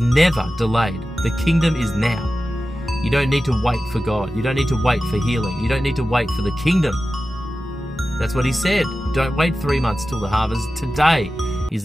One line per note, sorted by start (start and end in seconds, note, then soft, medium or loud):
0.00 2.85 C#3 medium
0.00 2.85 F3 medium
0.00 2.85 G#3 medium
0.00 2.85 A#3 medium
0.00 2.85 F4 medium
0.00 2.85 G#4 medium
0.00 2.85 C#5 medium
0.00 2.85 A#5 medium
0.00 0.11 F6 medium
0.12 1.14 A#1 loud
0.12 0.32 D#6 medium
0.33 0.73 C#6 medium
1.18 1.38 A#1 loud
1.18 1.58 F6 loud
1.39 2.21 A#1 loud
1.61 1.81 D#6 medium
1.82 2.02 F6 medium
2.03 2.43 C#6 medium
2.24 2.86 A#1 loud
2.88 3.50 B1 loud
2.88 6.25 B2 medium
2.88 6.25 D#3 medium
2.88 6.25 F#3 medium
2.88 6.25 D#4 medium
2.88 6.25 F#4 medium
2.88 6.25 D#5 medium
2.88 6.25 B5 medium
2.88 3.28 B5 loud
3.32 3.52 D#6 medium
3.52 4.54 B1 loud
3.52 3.72 C#6 medium
3.74 4.14 B5 medium
4.58 4.79 B1 loud
4.58 4.98 D#6 loud
4.80 5.62 B1 loud
5.01 5.21 C#6 medium
5.22 5.42 D#6 medium
5.43 6.25 B5 medium
5.65 6.26 B1 loud
6.28 6.90 A#1 loud
6.28 9.66 C#3 medium
6.28 9.66 F3 medium
6.28 9.66 G#3 medium
6.28 9.66 A#3 medium
6.28 9.66 F4 medium
6.28 9.66 G#4 medium
6.28 9.66 C#5 medium
6.28 9.66 A#5 medium
6.28 6.69 C#6 loud
6.71 6.91 F6 medium
6.93 7.95 A#1 loud
6.93 7.13 D#6 medium
7.14 7.54 C#6 medium
7.99 8.19 A#1 loud
7.99 8.39 F6 loud
8.20 9.02 A#1 loud
8.42 8.62 D#6 medium
8.63 8.83 F6 medium
8.84 9.24 C#6 medium
9.05 9.67 A#1 loud
9.69 10.30 B1 loud
9.69 11.69 B2 medium
9.69 11.69 D#3 medium
9.69 11.69 F#3 medium
9.69 11.69 D#4 medium
9.69 11.69 F#4 medium
9.69 11.69 D#5 medium
9.69 10.09 B5 loud
9.69 11.69 B5 medium
10.12 10.32 D#6 medium
10.33 11.35 B1 loud
10.33 10.53 C#6 medium
10.55 10.94 B5 medium
11.39 11.60 B1 loud
11.39 11.69 D#6 loud
11.61 11.69 B1 loud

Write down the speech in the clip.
never delayed. The kingdom is now. You don't need to wait for God. You don't need to wait for healing. You don't need to wait for the kingdom. That's what he said. Don't wait three months till the harvest. Today is